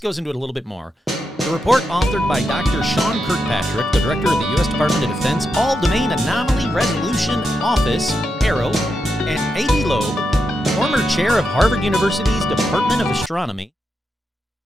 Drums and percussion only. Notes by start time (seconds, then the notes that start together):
1.07 snare
1.39 snare
1.71 snare
2.02 kick, closed hi-hat
2.34 closed hi-hat
2.66 kick, closed hi-hat
2.98 snare, closed hi-hat
3.30 closed hi-hat
3.62 closed hi-hat
3.93 kick, closed hi-hat
4.26 closed hi-hat
4.57 kick, closed hi-hat
4.89 snare, closed hi-hat
5.21 closed hi-hat
5.54 closed hi-hat
5.85 kick, closed hi-hat
6.18 closed hi-hat
6.48 kick, closed hi-hat
6.81 snare, closed hi-hat
7.13 closed hi-hat
7.45 closed hi-hat
7.76 kick, closed hi-hat
8.08 closed hi-hat
8.41 kick, closed hi-hat
8.73 snare, closed hi-hat
9.05 closed hi-hat
9.37 closed hi-hat
9.69 kick, closed hi-hat
10.01 closed hi-hat
10.33 kick, closed hi-hat
10.65 snare, closed hi-hat
10.97 closed hi-hat
11.29 closed hi-hat
11.61 kick, closed hi-hat
11.94 closed hi-hat
12.26 kick, closed hi-hat
12.58 snare, closed hi-hat
12.90 closed hi-hat
13.22 closed hi-hat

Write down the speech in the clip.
goes into it a little bit more. The report, authored by Dr. Sean Kirkpatrick, the director of the U.S. Department of Defense All Domain Anomaly Resolution Office, AARO, and Avi Loeb, former chair of Harvard University's Department of Astronomy,